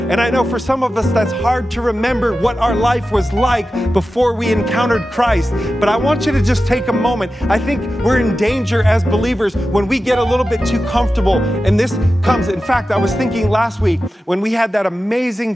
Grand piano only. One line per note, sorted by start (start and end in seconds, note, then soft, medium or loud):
0.00 0.28 F3 medium
0.00 0.28 G3 medium
0.00 0.28 A#3 medium
0.00 0.29 C#4 medium
0.00 0.27 A#4 medium
0.00 0.28 C#5 medium
0.00 0.27 G5 loud
0.30 0.51 F3 medium
0.30 0.51 G3 medium
0.30 0.51 A#3 medium
0.30 0.51 C#4 medium
0.89 1.02 G#4 medium
1.02 1.22 D#3 medium
1.02 1.22 F#3 medium
1.02 1.22 A#3 medium
1.02 1.22 C4 medium
1.02 1.24 A#4 medium
1.26 1.37 C5 medium
1.39 1.92 G#4 medium
1.97 2.09 A#4 medium
2.10 2.31 B4 medium
2.32 2.44 C#5 medium
2.47 2.99 A#4 medium
2.66 2.78 F#3 medium
2.66 2.78 A#3 medium
2.66 2.78 C4 medium
2.66 2.78 D#4 medium
3.03 3.15 D#5 medium
3.18 3.38 F5 medium
3.37 3.50 F#5 loud
3.53 4.05 D#5 medium
3.73 3.85 F#3 medium
3.73 3.84 A#3 medium
3.73 3.85 C#4 medium
3.73 3.85 F4 medium
4.43 4.89 F#3 medium
4.43 4.89 A#3 medium
4.43 4.90 C4 medium
4.43 4.90 D#4 medium
4.60 4.80 C5 medium
4.80 4.92 C#5 medium
4.94 5.15 D#5 medium
5.15 5.27 C#5 medium
5.31 5.51 A#4 medium
5.51 5.96 F3 medium
5.51 5.96 G#3 medium
5.51 5.96 B3 medium
5.51 5.97 D#4 medium
5.51 5.64 G4 medium
5.66 5.86 G#4 medium
5.86 5.98 G4 medium
5.99 6.19 F#3 medium
5.99 6.19 A#3 medium
5.99 6.19 C4 medium
5.99 6.20 D#4 medium
5.99 6.21 F#4 medium
6.20 6.33 G4 medium
6.36 6.57 G#4 medium
6.56 6.69 A#4 medium
6.70 7.37 C5 medium
6.92 7.03 F#3 medium
6.92 7.04 A#3 medium
6.92 7.04 C4 medium
6.92 7.04 D#4 medium
7.40 7.94 F#3 medium
7.40 7.94 A#3 medium
7.40 7.94 C4 medium
7.40 7.94 D#4 medium
7.79 7.99 G#4 medium
7.99 8.44 A#4 medium
8.11 8.31 G3 medium
8.11 8.32 A#3 medium
8.11 8.32 C4 medium
8.11 8.32 D#4 medium
8.50 8.70 D#5 medium
8.71 9.15 F5 medium
9.05 9.16 F3 medium
9.05 9.17 G#3 medium
9.05 9.17 C4 medium
9.05 9.17 C#4 medium
9.54 9.74 F3 medium
9.54 9.74 G#3 medium
9.54 9.74 C4 medium
9.54 9.74 C#4 medium
10.11 10.24 F#5 loud
10.27 10.47 G5 medium
10.46 10.59 F5 loud
10.60 10.80 F3 medium
10.60 10.80 G3 medium
10.60 10.80 A#3 medium
10.60 10.80 C#4 medium
10.60 10.82 D#5 medium
10.83 10.95 D5 medium
10.98 11.18 C#5 medium
11.20 11.31 A#4 medium
11.32 11.52 D#3 medium
11.32 11.52 F#3 medium
11.32 11.52 A#3 medium
11.32 11.52 C4 medium
11.32 11.53 C5 medium
11.54 11.62 G#4 medium
11.90 12.01 D#3 medium
11.90 12.01 F3 medium
11.90 12.01 A3 medium
11.90 12.02 C4 medium
12.24 12.37 F3 medium
12.24 12.37 G3 medium
12.24 12.37 A#3 medium
12.24 12.37 D#4 medium
12.24 12.37 D#5 loud
12.40 12.60 C#5 medium
12.62 12.94 D#5 medium
12.95 13.41 F3 medium
12.95 13.41 G3 medium
12.95 13.41 A#3 medium
12.95 13.41 C#4 medium
12.95 13.08 G5 loud
13.11 13.42 F5 medium
14.01 14.09 D#3 medium
14.01 14.09 F#3 medium
14.01 14.09 A#3 medium
14.01 14.09 C4 medium